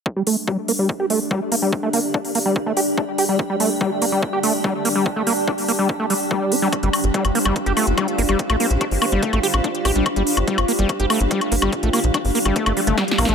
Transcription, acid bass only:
\new Staff \with { instrumentName = "Acid bass" } { \time 4/4 \key c \dorian \tempo 4 = 144 r16 g16 a16 r16 g16 r16 bes16 g16 r16 g'16 a16 r16 g16 r16 bes16 g16 | r16 a16 bes16 r16 d'16 r16 bes16 g16 r16 a16 g'16 r16 d'16 r16 g'16 g16 | r16 g16 a16 r16 g16 r16 bes16 g16 r16 g'16 a16 r16 g16 r16 bes16 g16 | r16 a16 bes16 r16 d'16 r16 bes16 g16 r16 a16 g16 r16 g8 d'16 g16 |
r16 g16 r8 g16 r16 bes16 g16 r16 g'16 a16 r16 g16 r16 bes16 g16 | r16 a16 bes16 r16 d'16 r16 bes16 g16 a16 a16 g'16 r16 d'16 r16 g'16 g16 | r16 g16 r8 g16 r16 bes16 g16 r16 g'16 a16 r16 g16 r16 bes16 g16 | r16 a16 bes16 r16 d'16 r16 bes16 g16 a16 a16 g16 a16 g16 r16 bes16 a16 | }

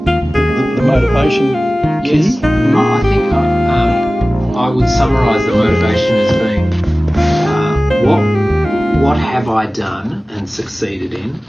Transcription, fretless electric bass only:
\new Staff \with { instrumentName = "Fretless electric bass" } { \clef bass \time 4/4 \key ees \mixolydian \tempo 4 = 101 ees,16 ees,16 ees,16 r8 ees16 bes,,8 r4 ees16 r16 ees16 r16 | bes,,16 bes,8. aes,,16 r16 ees,8. bes,,16 r8 bes,,8 r8 | bes,,16 bes,,16 bes,,16 r8 bes,16 f,8 r4 f,8 ees,8 | ees,16 ees8. des,16 r16 aes,8. ees,16 r8 ees,8 r8 | }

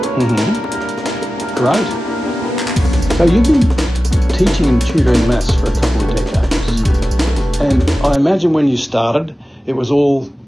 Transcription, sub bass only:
\new Staff \with { instrumentName = "Sub bass" } { \clef bass \time 4/4 \key e \dorian \tempo 4 = 176 r1 | r1 | b,,8. fis,,8. b,,8. r16 b,,8. b,,8. | b,,8. fis,,8. b,,8. r16 b,,8. e,,8. |
e,,8. b,,8. e,,8. r16 e,,8. e,,8. | e,,8. b,,8. e,,8. r16 e,8. e,,8. | }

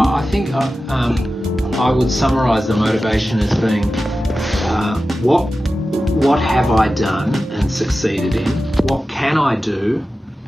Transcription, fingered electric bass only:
\new Staff \with { instrumentName = "Fingered electric bass" } { \clef bass \time 4/4 \key bes \lydian \tempo 4 = 107 c,8 r16 c8 r16 c,8 f,,16 r16 f,16 f,,16 r16 g,,16 aes,,16 a,,16 | bes,,8 r16 bes,8 r16 a,8 bes,8 r16 e,16 a,,8 ees,,8 | e,,8 r16 e,8 r16 b,,8 ees,16 ees16 r16 ees,16 r16 ees,16 c,16 des,16 | d,8 r16 d8 r16 c8 d8 r16 a,16 d,8 ges,,8 | }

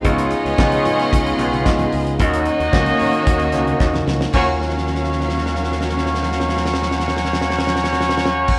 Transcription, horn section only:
\new Staff \with { instrumentName = "Horn section" } { \time 4/4 \key ees \minor \tempo 4 = 112 <aes des' f' des''>2.~ <aes des' f' des''>8 r8 | <bes ees' ges' ees''>2.~ <bes ees' ges' ees''>8 r8 | <bes des' ges' des''>1~ | <bes des' ges' des''>1 | }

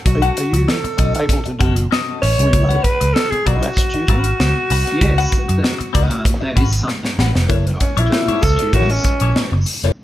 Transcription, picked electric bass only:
\new Staff \with { instrumentName = "Picked electric bass" } { \clef bass \time 4/4 \key cis \dorian \tempo 4 = 97 b,,8 r16 cis,16 r8 b,,16 r8. fis,,8 r8 a,,16 bis,,16 | cis,8 r16 cis,16 r8 b,,16 r8. gis,,8 cis,16 r16 bis,,16 r16 | cis,8 r16 fis,16 r8 cis,16 r8. gis,,8 r8 a,,16 eis,,16 | fis,,8 r16 ais,,16 r8 cis,16 r16 a,,8 r16 ais,,16 r16 fis,,16 r16 eis,,16 | }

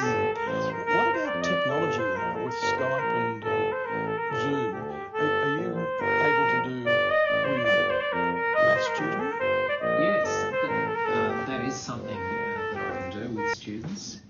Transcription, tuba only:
\new Staff \with { instrumentName = "Tuba" } { \clef bass \time 2/4 \key g \minor \tempo 4 = 142 g,,4 a,,4 | g,,4 f,4 | g,,4 bes,,4 | g,,4 bes,,4 |
g,,4 a,,4 | g,,4 d,4 | g,,4 bes,,4 | g,,4 bes,,4 |
g,,4 a,,4 | g,,4 f,4 | g,,4 bes,,4 | g,,4 bes,,4 |
g,,4 a,,4 | g,,4 d,4 | g,,4 d,8 r8 | g,,4 d,8 r8 | }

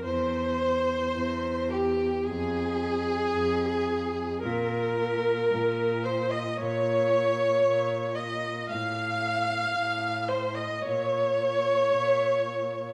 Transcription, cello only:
\new Staff \with { instrumentName = "Cello" } { \clef bass \time 4/4 \key f \minor \tempo 4 = 56 e,4 e,4 f,4 f,4 | bes,4 bes,4 bes,4 bes,4 | a,4 a,4 bes,4 bes,4 | }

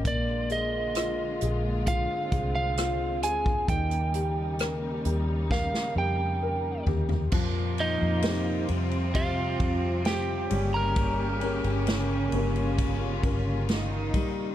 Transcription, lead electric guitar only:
\new Staff \with { instrumentName = "Lead electric guitar" } { \time 4/4 \key f \minor \tempo 4 = 66 d''8 ees''4. f''8. f''8. aes''8 | g''2 f''8 g''4 r8 | r8 <ees' ees''>4 r8 <f' f''>4 <g' g''>8. <bes' bes''>16~ | <bes' bes''>2.~ <bes' bes''>8 r8 | }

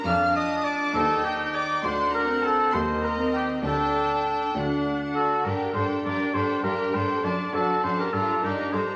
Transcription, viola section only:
\new Staff \with { instrumentName = "Viola section" } { \time 6/8 \key g \minor \tempo 4. = 67 d'4. ees'4. | d'8. c'8. bes8. c'8. | d'4. d'4~ d'16 r16 | d'8 d'8 d'8 d'8 d'8 d'8 |
d'8 d'8 d'8 d'8 d'8 d'8 | }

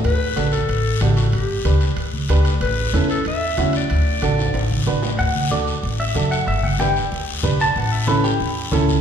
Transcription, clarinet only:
\new Staff \with { instrumentName = "Clarinet" } { \time 4/4 \key d \major \tempo 4 = 187 b'4. a'4. g'8 fis'8 | g'4. r2 r8 | b'4. a'8 e''4. d''8~ | d''2. r4 |
r1 | r1 | r1 | }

